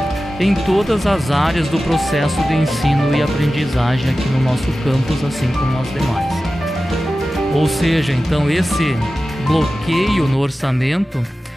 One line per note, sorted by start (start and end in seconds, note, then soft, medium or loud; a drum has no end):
0.00 0.82 D5 medium
0.00 0.84 G5 medium
0.10 0.30 G1 medium
0.10 0.38 G2 medium
0.10 0.38 D3 medium
0.10 kick medium
0.10 snare soft
0.10 ride medium
0.40 0.51 B1 medium
0.40 0.53 G2 medium
0.40 0.54 D3 medium
0.40 snare soft
0.40 ride medium
0.55 0.76 D2 medium
0.55 0.83 G2 medium
0.55 0.83 E3 medium
0.55 kick medium
0.55 snare loud
0.55 ride medium
0.86 0.96 D2 medium
0.86 0.99 G2 medium
0.86 1.00 E3 medium
0.86 snare soft
0.86 ride medium
1.00 1.21 E2 medium
1.00 1.28 G2 medium
1.00 1.28 F3 medium
1.00 kick medium
1.00 ride medium
1.32 1.41 F2 medium
1.32 1.44 G2 medium
1.32 1.45 F3 medium
1.32 snare soft
1.32 ride medium
1.46 1.66 D2 medium
1.46 1.73 G2 medium
1.46 1.74 E3 medium
1.46 kick medium
1.46 snare medium
1.63 snare medium
1.76 1.87 B1 medium
1.76 1.90 G2 medium
1.76 1.90 E3 medium
1.76 snare loud
1.88 2.19 C3 medium
1.88 2.19 G3 medium
1.88 1.92 F#5 medium
1.88 kick medium
1.88 snare soft
1.88 ride medium
1.88 crash medium
1.93 2.07 G5 loud
2.07 2.22 D5 loud
2.22 2.32 E2 medium
2.22 2.36 C3 medium
2.22 2.36 G3 medium
2.22 2.37 C5 medium
2.22 snare soft
2.22 ride medium
2.33 2.64 C3 medium
2.33 2.37 F#5 medium
2.33 ride medium
2.37 2.57 G2 medium
2.37 2.65 A3 loud
2.37 2.52 G5 loud
2.37 kick medium
2.37 snare loud
2.52 2.67 D5 medium
2.67 2.77 A#2 medium
2.67 2.80 C3 medium
2.67 2.81 A3 medium
2.67 2.82 C5 medium
2.67 snare soft
2.67 ride medium
2.79 3.02 A2 medium
2.79 3.09 C3 medium
2.79 3.09 A#3 loud
2.79 2.83 F#5 medium
2.79 kick medium
2.79 snare soft
2.79 ride medium
2.84 2.98 G5 loud
2.99 3.13 D5 loud
3.11 3.22 A#2 medium
3.11 3.25 C3 medium
3.11 3.26 A#3 medium
3.11 3.28 C5 medium
3.11 snare soft
3.11 ride medium
3.27 3.47 A2 medium
3.27 3.54 C3 medium
3.27 3.55 A3 loud
3.27 4.60 A#4 loud
3.27 kick medium
3.27 snare loud
3.27 ride medium
3.57 3.67 G2 medium
3.57 3.71 C3 medium
3.57 3.71 A3 medium
3.57 snare soft
3.57 ride medium
3.72 3.92 C2 medium
3.72 4.00 C3 medium
3.72 4.00 G3 medium
3.72 kick medium
3.72 ride medium
4.03 4.12 E2 medium
4.03 4.16 C3 medium
4.03 4.16 G3 medium
4.03 snare soft
4.03 ride medium
4.17 4.37 G2 medium
4.17 4.45 C3 medium
4.17 4.45 A3 loud
4.17 kick medium
4.17 snare loud
4.17 ride medium
4.47 4.58 G2 loud
4.47 4.61 C3 medium
4.47 4.61 A3 medium
4.47 snare soft
4.47 ride medium
4.62 4.83 A2 medium
4.62 4.90 C3 medium
4.62 4.90 A#3 loud
4.62 kick loud
4.62 snare soft
4.62 ride medium
4.92 5.03 A#2 medium
4.92 5.06 C3 medium
4.92 5.07 A#3 medium
4.92 snare soft
4.92 ride medium
5.07 5.28 G2 medium
5.07 5.35 C3 medium
5.07 5.36 A3 medium
5.07 kick medium
5.07 snare loud
5.07 ride medium
5.38 5.49 F1 medium
5.38 5.52 C3 medium
5.38 5.52 A3 medium
5.38 snare soft
5.38 ride medium
5.53 5.74 G1 medium
5.53 5.81 G2 medium
5.53 5.81 D3 medium
5.53 5.84 D6 loud
5.53 kick medium
5.53 snare soft
5.53 ride medium
5.84 5.94 B1 medium
5.84 5.97 G2 medium
5.84 5.98 D3 medium
5.84 snare soft
5.84 ride medium
5.98 6.19 D2 medium
5.98 6.26 G2 medium
5.98 6.26 E3 loud
5.98 6.14 A#5 medium
5.98 kick medium
5.98 snare loud
5.98 ride medium
6.16 6.30 G5 loud
6.29 6.39 F2 medium
6.29 6.42 G2 medium
6.29 6.43 E3 medium
6.29 6.45 A#5 medium
6.29 snare soft
6.29 ride medium
6.44 6.64 E2 medium
6.44 6.72 G2 medium
6.44 6.72 F3 loud
6.44 6.60 F5 medium
6.44 kick loud
6.44 snare soft
6.44 ride medium
6.61 6.75 D5 loud
6.74 6.85 F2 medium
6.74 6.87 G2 medium
6.74 6.88 F3 medium
6.74 6.90 F5 loud
6.74 snare soft
6.74 ride medium
6.88 7.10 E2 medium
6.88 7.16 G2 medium
6.88 7.17 E3 medium
6.88 7.05 A#4 loud
6.88 kick medium
6.88 snare loud
6.88 ride medium
7.07 7.20 G4 medium
7.19 7.29 D2 medium
7.19 7.32 G2 medium
7.19 7.33 E3 medium
7.19 7.35 A#4 medium
7.19 snare soft
7.19 ride medium
7.34 7.54 G1 medium
7.34 7.62 G2 medium
7.34 7.62 D3 medium
7.34 7.77 D4 medium
7.34 7.80 G4 loud
7.34 kick medium
7.34 ride medium
7.64 7.74 B1 medium
7.64 7.78 G2 medium
7.64 7.78 D3 medium
7.64 snare soft
7.64 ride medium
7.79 8.00 D2 medium
7.79 8.07 G2 medium
7.79 8.07 E3 loud
7.79 kick medium
7.79 snare loud
7.79 ride medium
8.09 8.20 D2 medium
8.09 8.23 G2 medium
8.09 8.24 E3 medium
8.09 snare soft
8.09 ride medium
8.25 8.45 E2 medium
8.25 8.53 G2 medium
8.25 8.53 F3 loud
8.25 kick medium
8.25 snare soft
8.25 ride loud
8.54 8.64 F2 medium
8.54 8.68 G2 medium
8.54 8.69 F3 medium
8.54 snare soft
8.54 ride medium
8.69 8.90 D2 medium
8.69 8.98 G2 medium
8.69 8.98 E3 loud
8.69 9.01 D6 loud
8.69 kick medium
8.69 snare loud
8.69 ride medium
9.00 9.10 C#2 medium
9.00 9.14 G2 medium
9.00 9.14 E3 medium
9.00 9.45 A#5 medium
9.00 snare soft
9.00 ride medium
9.15 9.35 D2 medium
9.15 9.43 D3 medium
9.15 9.43 A3 loud
9.15 kick medium
9.15 snare soft
9.15 ride medium
9.45 9.56 F#2 medium
9.45 9.59 D3 medium
9.45 9.60 A3 medium
9.45 9.60 C6 medium
9.45 snare soft
9.45 ride medium
9.61 9.81 A2 medium
9.61 9.89 D3 medium
9.61 9.89 B3 medium
9.61 9.91 C6 medium
9.61 kick medium
9.61 snare loud
9.61 ride medium
9.91 10.01 C3 medium
9.91 10.05 D3 medium
9.91 10.05 B3 medium
9.91 10.07 C6 medium
9.91 snare soft
9.91 ride medium
10.06 10.26 B2 medium
10.06 10.34 D3 medium
10.06 10.34 C4 medium
10.06 10.34 C6 medium
10.06 kick medium
10.06 snare soft
10.06 ride medium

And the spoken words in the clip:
em todas as áreas do processo de ensino e aprendizagem aqui no nosso campus, assim como as demais. Ou seja, então esse bloqueio no orçamento